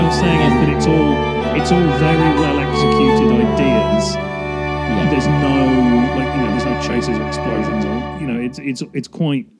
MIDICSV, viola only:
0, 0, Header, 1, 2, 480
1, 0, Start_track
1, 0, Key_signature, 2, "major"
1, 0, Tempo, 620476
1, 148, Time_signature, 2, 2, 24, 8
1, 1588, Tempo, 691244
1, 2548, Tempo, 760456
1, 6377, End_track
2, 0, Start_track
2, 0, Title_t, "Viola"
2, 0, Program_c, 0, 41
2, 0, Note_on_c, 0, 59, 34
2, 149, Note_off_c, 0, 59, 0
2, 152, Note_on_c, 0, 58, 38
2, 615, Note_on_c, 0, 57, 39
2, 627, Note_off_c, 0, 58, 0
2, 854, Note_on_c, 0, 58, 39
2, 866, Note_off_c, 0, 57, 0
2, 1090, Note_on_c, 0, 59, 43
2, 1101, Note_off_c, 0, 58, 0
2, 2054, Note_off_c, 0, 59, 0
2, 2062, Note_on_c, 0, 57, 48
2, 2558, Note_on_c, 0, 55, 39
2, 2568, Note_off_c, 0, 57, 0
2, 2888, Note_off_c, 0, 55, 0
2, 3040, Note_on_c, 0, 62, 34
2, 5437, Note_off_c, 0, 62, 0
2, 6377, End_track
0, 0, End_of_file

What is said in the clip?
I'm saying is Um, that it's all it's all very well executed ideas. yeah, There's no like you know there's no chases or explosions or you know it's it's it's quite